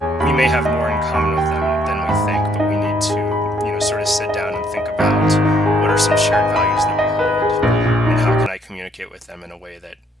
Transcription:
grand piano
Already playing: E2 G#4 C#5
0.00 G#5
0.20 D#2 B5
0.43 G#5
0.65 D#5
0.92 B5
1.14 D#2 C#6
1.37 G5
1.62 E5
1.84 C#6
2.09 G#2 B5
2.34 G#5
2.60 D#4 D#5
2.85 B5
3.10 G#4
3.31 B5
3.58 G#4
3.81 D#5
4.05 G#4
4.29 D#5
4.54 B5
4.77 D#5
4.99 G#1 G#2
5.22 D#3
5.45 D#4
5.66 G#4
5.89 B4
6.11 D#5
6.33 G#5
6.56 B5
6.77 G#5
6.99 D#5
7.19 B4
7.42 G#4
7.63 A#1
7.85 A#2
8.06 D#4
8.27 G4

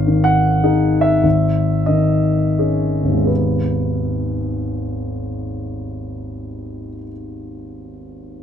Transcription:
grand piano
Already playing: G#1 F5
0.07 D#3
0.24 F#5
0.63 D#4 G#4
1.01 E5
1.23 G#1
1.86 D#3 D#5
2.59 C#4 G#4
3.04 G#1
3.08 D#2
3.13 G#3
3.17 B3
3.21 D#4
3.25 G#4 B4

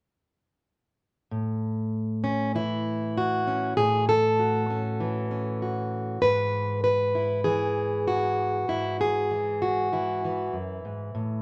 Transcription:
steel-string acoustic guitar
1.31 A2
2.24 C#4
2.55 E3 E4
3.18 F#4
3.48 C#4
3.77 A2 G#4
4.09 A4
4.39 F#4
4.70 C#4
5.00 E3
5.31 C#4
5.62 F#4
6.22 G#2 B4
6.84 B4
7.15 E4
7.44 E3 G#4
8.08 F#4
8.68 G#2 E4
9.01 G#4
9.31 E3
9.62 F#4
9.92 E3 E4
10.25 E3
10.53 F#2
10.85 G#2
11.15 A2

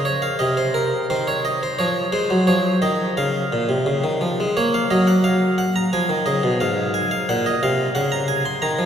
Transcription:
harpsichord
Already playing: C#3
0.05 C#5
0.22 F5
0.39 C3 D#5
0.57 C5
0.74 A#4
1.10 D#3 C5
1.27 C#5
1.45 D#5
1.63 C5
1.79 F3 C#5
2.12 G#3 C5
2.30 F#3
2.47 F3 C#5
2.82 D#3 D#5
3.17 C#3 F5
3.52 A#2
3.69 C3
3.86 C#3
4.04 D#3
4.21 F3
4.40 G#3
4.57 A#3 C#5
4.74 F5
4.91 F#3 D#5
5.07 F#5
5.24 F5
5.58 F#5
5.76 A#5
5.93 F3 G#5
6.09 D#3
6.26 C#3 D#5
6.43 B2
6.60 G#2 F5
6.94 G#5
7.11 F5
7.29 A#2 F#5
7.46 D#5
7.63 C3 F5
7.95 C#3 F#5
8.12 A#5
8.28 G#5
8.45 C6
8.62 D#3 A#5
8.79 F3

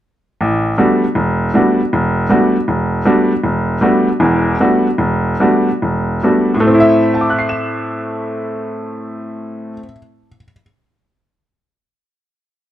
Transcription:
upright piano
0.41 A1
0.78 G3 A3 B3 D4 F#4
1.15 E1
1.54 G3 A3 B3 D4 F#4
1.93 E1
2.29 G3 A3 B3 D4 F#4
2.68 E1
3.05 G3 A3 B3 D4 F#4
3.44 E1
3.81 G3 A3 B3 D4 F#4
4.20 E1 E2
4.60 G3 A3 B3 D4 F#4
4.98 E1
5.40 G3 A3 B3 D4 F#4
5.82 E1
6.23 G3 A3 B3 D4 F#4
6.54 A2
6.60 A3
6.67 C4
6.74 E4
6.80 E5
7.14 A5
7.21 D6
7.30 F#6
7.39 C7
7.49 E7

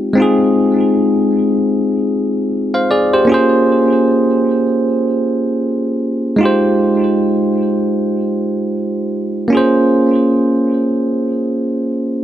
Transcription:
tine electric piano
Already playing: G#3 C4 D#4 F4 G4
0.13 G#3 C4
0.17 D#4 F4
0.22 G#4
2.74 C5 F5
2.91 G#4 D5
3.14 G4 C5
3.25 A#3 C#4
3.29 F4 G#4
3.34 C5
6.36 G#3 D#4
6.41 F4 G4
6.45 C5
9.48 A#3 C#4
9.53 F4 G#4
9.57 C5

